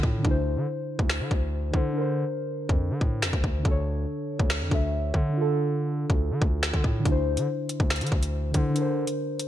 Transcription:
0.00 0.24 A2 loud
0.00 0.17 D3 medium
0.00 0.20 D4 medium
0.00 0.22 F4 medium
0.00 0.24 A4 medium
0.00 kick medium
0.19 1.68 D3 medium
0.19 1.70 D4 medium
0.25 0.58 D2 loud
0.25 1.72 E4 medium
0.25 kick loud
0.31 1.74 C5 medium
0.56 0.67 D3 medium
0.99 1.22 D2 loud
0.99 kick loud
1.10 finger snap loud
1.10 snare loud
1.20 1.30 D3 loud
1.31 1.72 D2 loud
1.31 kick loud
1.71 1.88 D3 medium
1.71 2.25 D3 loud
1.71 1.92 D4 soft
1.71 1.95 E4 soft
1.71 kick medium
1.76 1.96 C5 medium
1.89 3.58 D3 medium
1.89 3.61 D4 medium
1.97 3.63 A#4 medium
1.97 3.65 C5 medium
2.69 2.92 F2 loud
2.69 kick medium
2.91 3.01 D3 loud
3.01 3.24 A2 loud
3.01 kick loud
3.22 3.33 F2 loud
3.22 finger snap loud
3.22 snare loud
3.33 3.43 D2 loud
3.33 kick loud
3.44 3.64 D2 loud
3.44 kick medium
3.59 4.66 D3 medium
3.59 4.68 D4 medium
3.65 4.06 D2 loud
3.65 4.70 A4 medium
3.65 kick loud
3.71 4.72 C#5 medium
4.39 4.62 D2 loud
4.39 kick loud
4.50 finger snap loud
4.50 snare loud
4.61 4.71 F2 loud
4.68 5.12 D2 loud
4.68 5.28 D3 medium
4.68 5.32 D4 soft
4.68 5.36 A4 soft
4.68 kick loud
4.74 5.37 E5 medium
5.14 6.06 D3 loud
5.14 kick medium
5.29 6.98 D3 medium
5.33 7.01 D4 medium
5.33 7.03 F4 medium
5.41 7.05 A4 medium
6.10 6.32 D2 loud
6.10 kick medium
6.31 6.41 D3 loud
6.42 6.72 D2 loud
6.42 kick loud
6.63 finger snap loud
6.63 snare loud
6.73 6.84 D3 loud
6.73 kick loud
6.84 7.05 A2 loud
6.84 kick medium
7.00 8.48 D3 medium
7.00 8.50 D4 medium
7.05 7.39 D2 loud
7.05 8.52 E4 medium
7.05 kick loud
7.05 closed hi-hat medium
7.11 8.54 C5 medium
7.37 7.47 D3 loud
7.37 closed hi-hat medium
7.69 closed hi-hat medium
7.80 8.03 D2 loud
7.80 kick loud
7.90 finger snap medium
7.90 snare loud
7.90 closed hi-hat medium
7.96 closed hi-hat medium
8.01 8.11 D3 loud
8.01 closed hi-hat medium
8.07 closed hi-hat medium
8.12 8.53 D2 loud
8.12 kick loud
8.23 closed hi-hat medium
8.51 8.69 D3 medium
8.51 9.05 D3 loud
8.51 8.73 D4 soft
8.51 8.76 E4 soft
8.51 kick medium
8.51 closed hi-hat medium
8.57 8.77 C5 medium
8.70 9.47 D3 medium
8.70 9.47 D4 medium
8.76 9.47 A#4 medium
8.76 closed hi-hat medium
8.82 9.47 C5 medium
9.07 closed hi-hat medium
9.39 closed hi-hat medium

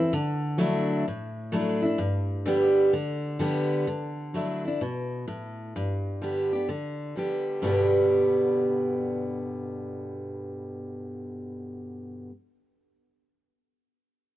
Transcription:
0.00 0.13 C4 soft
0.00 0.12 E4 medium
0.13 1.03 D3 loud
0.58 1.04 F#3 loud
0.58 1.04 A3 loud
0.58 1.05 D4 loud
0.58 1.05 E4 loud
1.08 1.97 A2 medium
1.52 1.82 F#3 loud
1.52 1.82 A3 medium
1.52 1.83 D4 medium
1.52 1.81 E4 loud
1.82 2.00 D4 medium
1.82 1.98 E4 medium
1.98 2.89 G2 medium
2.46 2.91 D3 loud
2.46 2.92 G3 loud
2.46 2.92 B3 loud
2.46 2.93 G4 loud
2.93 3.38 D3 medium
3.39 3.85 D3 loud
3.39 3.86 G3 medium
3.39 3.86 B3 loud
3.39 3.86 G4 medium
3.87 4.78 D3 medium
4.34 4.64 F#3 medium
4.34 4.64 A3 medium
4.34 4.64 D4 medium
4.34 4.64 E4 medium
4.65 4.82 D4 soft
4.65 4.80 E4 medium
4.81 5.26 B2 medium
5.28 5.73 A2 medium
5.76 6.66 G2 medium
6.22 6.51 D3 medium
6.22 6.51 G3 medium
6.22 6.52 B3 medium
6.22 6.52 G4 medium
6.53 6.69 B3 soft
6.53 6.68 G4 medium
6.69 7.14 D3 medium
7.16 7.61 D3 soft
7.16 7.61 G3 medium
7.16 7.62 B3 medium
7.16 7.62 G4 medium
7.62 12.29 G2 medium
7.62 12.29 B2 medium
7.62 12.30 D3 medium
7.62 12.31 G3 medium
7.62 12.32 B3 medium
7.62 12.32 G4 medium

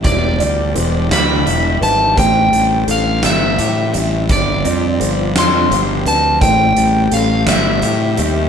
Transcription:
0.00 0.76 E3 medium
0.00 0.40 G3 medium
0.00 1.14 E4 medium
0.00 0.40 E5 medium
0.00 6.38 G5 medium
0.04 0.39 E1 medium
0.04 1.83 E2 medium
0.04 2.16 E3 medium
0.04 4.26 D4 medium
0.04 1.15 D5 medium
0.04 2.16 D5 medium
0.04 kick medium
0.04 closed hi-hat medium
0.39 0.75 D2 medium
0.39 1.81 G3 medium
0.39 0.75 D5 medium
0.39 closed hi-hat medium
0.75 1.10 E1 medium
0.75 2.18 E3 medium
0.75 1.46 C5 medium
0.75 closed hi-hat medium
1.10 1.45 D2 medium
1.10 2.18 D4 medium
1.10 1.79 B5 medium
1.10 snare medium
1.10 closed hi-hat medium
1.46 1.81 E1 medium
1.46 2.17 E4 medium
1.46 closed hi-hat medium
1.81 2.16 G#1 medium
1.81 2.20 G3 medium
1.81 2.17 B4 medium
1.81 2.19 A5 medium
1.81 closed hi-hat medium
2.17 2.52 A1 medium
2.17 3.94 A2 medium
2.17 4.28 A3 medium
2.17 8.48 C4 medium
2.17 2.88 C5 medium
2.17 2.85 G5 medium
2.17 kick medium
2.17 closed hi-hat medium
2.52 2.87 A1 medium
2.52 3.94 G3 medium
2.52 closed hi-hat medium
2.87 3.22 A1 medium
2.87 4.30 E3 medium
2.87 3.59 A4 medium
2.87 3.25 F5 medium
2.87 closed hi-hat medium
3.23 3.58 G1 medium
3.23 4.64 C4 medium
3.23 4.27 E5 medium
3.23 snare medium
3.23 closed hi-hat medium
3.59 3.93 A2 medium
3.59 5.03 G4 medium
3.59 closed hi-hat medium
3.94 4.29 A1 medium
3.94 4.64 G3 medium
3.94 4.65 E5 medium
3.94 closed hi-hat medium
4.29 4.64 G1 medium
4.29 6.06 G2 medium
4.29 6.40 G3 medium
4.29 6.40 F4 medium
4.29 5.33 D5 medium
4.29 kick medium
4.29 closed hi-hat medium
4.64 5.00 F2 medium
4.64 6.06 C4 medium
4.64 5.00 D5 medium
4.64 closed hi-hat medium
5.00 5.35 G1 medium
5.00 6.42 F3 medium
5.00 5.71 C5 medium
5.00 closed hi-hat medium
5.35 5.70 F2 medium
5.35 6.42 D4 medium
5.35 6.04 C6 medium
5.35 snare loud
5.35 closed hi-hat medium
5.71 6.05 G1 medium
5.71 6.45 G4 medium
5.71 closed hi-hat medium
6.06 6.40 D2 medium
6.06 6.42 C4 medium
6.06 6.42 B4 medium
6.06 6.40 A5 medium
6.06 closed hi-hat medium
6.41 6.76 A1 medium
6.41 8.18 A2 medium
6.41 8.48 A3 medium
6.41 8.48 G4 medium
6.41 7.12 C5 medium
6.41 8.48 G5 medium
6.41 7.15 G5 medium
6.41 kick loud
6.41 closed hi-hat medium
6.77 7.11 A1 medium
6.77 8.18 G3 medium
6.77 closed hi-hat medium
7.11 7.46 A1 medium
7.11 7.82 A4 medium
7.11 7.49 F5 medium
7.11 closed hi-hat medium
7.47 7.82 G1 medium
7.47 8.48 C4 medium
7.47 8.48 E5 medium
7.47 snare medium
7.47 closed hi-hat medium
7.82 8.17 A2 medium
7.82 8.48 G4 medium
7.82 closed hi-hat medium
8.17 8.48 D#2 medium
8.17 8.48 G3 medium
8.17 8.48 E5 medium
8.17 closed hi-hat medium

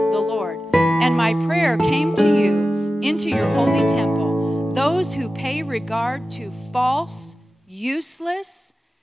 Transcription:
0.00 0.70 A3 soft
0.00 0.70 C#4 soft
0.00 0.70 A4 medium
0.74 2.13 E3 soft
0.74 1.75 B4 medium
1.80 2.17 A4 medium
2.17 3.54 G#3 soft
2.17 3.76 D4 soft
2.17 3.75 G#4 medium
3.32 7.17 A2 medium
3.43 7.28 E3 soft
3.54 7.39 C#4 soft
3.67 7.52 E4 soft
3.78 7.63 A4 medium

